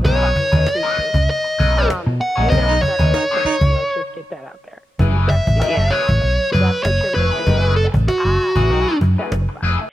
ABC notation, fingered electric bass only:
X:1
M:4/4
L:1/16
Q:1/4=97
K:F#dor
V:1 name="Fingered electric bass" clef=bass
B,,,2 z D,, z3 C,, z2 B,,,2 z B,, z ^A,,, | B,,,2 z D,, z3 C,, z8 | F,,,3 A,,, z F,,, z A,,, B,,, z F,, z F,,, z ^E,,, z | F,,,3 A,,, z F,,, z A,,, B,,, z F,, z F,,, z ^E,,, z |]